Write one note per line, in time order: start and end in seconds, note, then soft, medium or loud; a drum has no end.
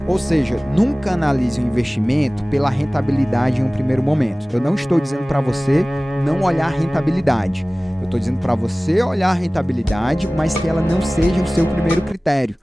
0.00 1.85 C#2 medium
1.83 4.53 G#2 medium
4.52 7.21 C#3 medium
7.19 9.84 F#2 medium
9.85 12.12 C#2 medium
9.85 12.12 G#3 medium
9.85 12.12 C#4 medium
9.85 12.12 F4 medium
9.85 12.12 C5 medium
9.85 kick medium
9.85 closed hi-hat medium
10.22 closed hi-hat soft
10.55 cross-stick medium
10.55 closed hi-hat medium
10.89 closed hi-hat soft
11.22 kick medium
11.22 closed hi-hat medium
11.57 closed hi-hat soft
11.89 cross-stick medium
11.89 closed hi-hat medium